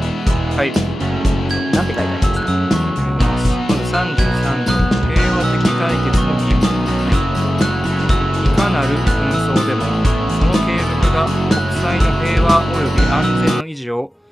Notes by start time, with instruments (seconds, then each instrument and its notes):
Already playing: clean electric guitar E3 G#3 B3 E4
0.02 overdriven electric guitar E3 G#3 B3 E4, closed hi-hat
0.26 picked electric bass E1, clean electric guitar E3 G#3 B3 E4, kick, closed hi-hat
0.51 closed hi-hat
0.74 picked electric bass F1, snare, closed hi-hat, tambourine
1.00 picked electric bass F#1, clean electric guitar F#2 C#3 F#3 A3 C#4, closed hi-hat
1.25 picked electric bass F#1, kick, closed hi-hat
1.49 glockenspiel G#6, closed hi-hat
1.73 picked electric bass F#1, overdriven electric guitar F#2 C#3 F#3 A3 C#4, snare, closed hi-hat, tambourine
1.96 clean electric guitar F#2 C#3 F#3 A3 C#4, picked electric bass F#2, closed hi-hat
2.22 picked electric bass F#1, glockenspiel E6, kick, closed hi-hat
2.37 glockenspiel F#6
2.47 picked electric bass F#2, glockenspiel E6, closed hi-hat
2.71 picked electric bass E2, glockenspiel C#6, snare, closed hi-hat, tambourine
2.96 picked electric bass C#2, closed hi-hat
3.19 picked electric bass B1, clean electric guitar B2 F#3 B3 D#4, kick, closed hi-hat
3.45 kick, closed hi-hat
3.69 picked electric bass B1, snare, closed hi-hat, tambourine
3.94 overdriven electric guitar B2 F#3 B3 D#4, glockenspiel F#6, closed hi-hat
4.18 picked electric bass B1, clean electric guitar B2 F#3 B3 D#4, glockenspiel G#6, kick, closed hi-hat
4.43 closed hi-hat
4.66 picked electric bass B1, glockenspiel D#6 F#6, snare, tambourine
4.79 kick
4.91 picked electric bass B1, snare
5.03 floor tom
5.16 picked electric bass B1, clean electric guitar B2 D#3 F#3 C#4 D#4, overdriven electric guitar B3, glockenspiel F#6, kick, crash, tambourine
5.40 picked electric bass B1, glockenspiel E6, closed hi-hat, tambourine
5.65 clean electric guitar B2 D#3 F#3 C#4 D#4, picked electric bass B2, overdriven electric guitar B3, glockenspiel D#6, snare, closed hi-hat, tambourine
5.76 tambourine
5.88 picked electric bass B1, clean electric guitar B2 D#3 F#3 C#4 D#4, overdriven electric guitar B3, closed hi-hat, tambourine
6.02 tambourine
6.12 picked electric bass B1, clean electric guitar B2 D#3 F#3 C#4 D#4, overdriven electric guitar B3, kick, closed hi-hat, tambourine
6.18 glockenspiel C#6
6.38 picked electric bass B1, closed hi-hat, tambourine
6.49 kick, tambourine
6.61 picked electric bass B1, clean electric guitar B2 D#3 F#3 C#4 D#4, overdriven electric guitar B3, glockenspiel D#6, snare, closed hi-hat, tambourine
6.74 tambourine
6.86 picked electric bass B1, clean electric guitar B2 D#3 F#3 C#4 D#4, overdriven electric guitar B3, closed hi-hat, tambourine
6.99 tambourine
7.11 picked electric bass F#1, overdriven electric guitar F#2 C#3 C#4, clean electric guitar F#3 A3 E4 F#4 C#5, glockenspiel E6, kick, closed hi-hat, tambourine
7.35 picked electric bass F#1, closed hi-hat, tambourine
7.47 tambourine
7.58 picked electric bass F#1, overdriven electric guitar F#2 C#3, clean electric guitar F#3 A3 E4 F#4 C#5, glockenspiel F#6, snare, closed hi-hat, tambourine
7.63 overdriven electric guitar C#4
7.72 tambourine
7.84 picked electric bass F#1, overdriven electric guitar F#2 C#3 C#4, clean electric guitar F#3 A3 E4 F#4 C#5, closed hi-hat, tambourine
7.97 snare, tambourine
8.08 picked electric bass F#1, overdriven electric guitar F#2 C#3 C#4, clean electric guitar F#3 A3 E4 F#4 C#5, glockenspiel E6, kick, closed hi-hat, tambourine
8.34 closed hi-hat, tambourine
8.46 kick, tambourine
8.57 picked electric bass B1, overdriven electric guitar F#2 C#3 C#4, clean electric guitar F#3 A3 E4 F#4 C#5, glockenspiel D#6, snare, closed hi-hat, tambourine
8.71 tambourine
8.82 overdriven electric guitar F#2 C#3 C#4, clean electric guitar F#3 A3 E4 F#4 C#5, closed hi-hat, tambourine
8.96 tambourine
9.05 picked electric bass A1, overdriven electric guitar A2 E3 C#4, clean electric guitar A3 B3 E4 A4 C#5, glockenspiel F#6, kick, closed hi-hat
9.31 picked electric bass A1, glockenspiel E6, closed hi-hat, tambourine
9.45 tambourine
9.55 overdriven electric guitar A2 E3 C#4, picked electric bass A2, clean electric guitar A3 B3 E4 A4 C#5, glockenspiel D#6, snare, closed hi-hat, tambourine
9.70 tambourine
9.78 picked electric bass A1, overdriven electric guitar A2 E3 C#4, clean electric guitar A3 B3 E4 A4 C#5, closed hi-hat, tambourine
9.94 tambourine
10.03 picked electric bass A1, overdriven electric guitar A2 E3 C#4, clean electric guitar A3 B3 E4 A4 C#5, glockenspiel C#6, kick, closed hi-hat, tambourine
10.29 picked electric bass A1, closed hi-hat, tambourine
10.41 kick, tambourine
10.53 picked electric bass A1, overdriven electric guitar A2 E3 C#4, clean electric guitar A3 B3 E4 A4 C#5, glockenspiel D#6, snare, closed hi-hat, tambourine
10.66 tambourine
10.77 picked electric bass E1, overdriven electric guitar A2 E3 C#4, clean electric guitar A3 B3 E4 A4 C#5, closed hi-hat, tambourine
10.90 tambourine
11.00 picked electric bass F#1, clean electric guitar F#3 A3 E4 F#4 C#5, overdriven electric guitar C#4, glockenspiel E6, kick, closed hi-hat, tambourine
11.15 tambourine
11.27 picked electric bass F#1, closed hi-hat, tambourine
11.40 tambourine
11.50 picked electric bass F#1, clean electric guitar F#3 A3 E4 F#4 C#5, overdriven electric guitar C#4, glockenspiel F#6, snare, closed hi-hat, tambourine
11.74 picked electric bass F#1, clean electric guitar F#3 A3 E4 F#4 C#5, overdriven electric guitar C#4, closed hi-hat, tambourine
11.88 snare, tambourine
11.98 picked electric bass F#1, clean electric guitar F#3 A3 E4 F#4 C#5, overdriven electric guitar C#4, glockenspiel E6, kick, closed hi-hat, tambourine
12.13 tambourine
12.25 closed hi-hat, tambourine
12.36 kick, tambourine
12.47 picked electric bass F#1, clean electric guitar F#3 A3 E4 F#4 C#5, overdriven electric guitar C#4, glockenspiel E6, snare, closed hi-hat, tambourine
12.62 tambourine
12.73 clean electric guitar F#3 A3 E4 F#4 C#5, overdriven electric guitar C#4, closed hi-hat, tambourine
12.86 tambourine
12.97 picked electric bass B1, clean electric guitar B2 D#3 B3 C#4 F#4, overdriven electric guitar F#3 D#4, glockenspiel F#6, kick, crash, tambourine
13.22 picked electric bass B1, glockenspiel E6, closed hi-hat
13.35 tambourine
13.46 clean electric guitar B2 D#3 B3 C#4 F#4, picked electric bass B2, overdriven electric guitar F#3 D#4, glockenspiel D#6, snare, closed hi-hat, tambourine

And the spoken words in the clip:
項。はい。なんて書いてありますか？読みます。まず33条。平和的解決の義務。はい。1項。いかなる紛争でもその継続が国際の平和及び安全の維持を